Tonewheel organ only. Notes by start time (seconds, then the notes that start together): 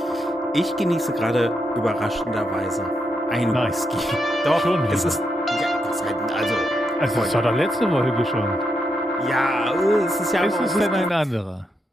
Already playing: D4 E4 F4 C5
2.27 D4 E4 F4 C5
6.71 D4 E4 F4 C5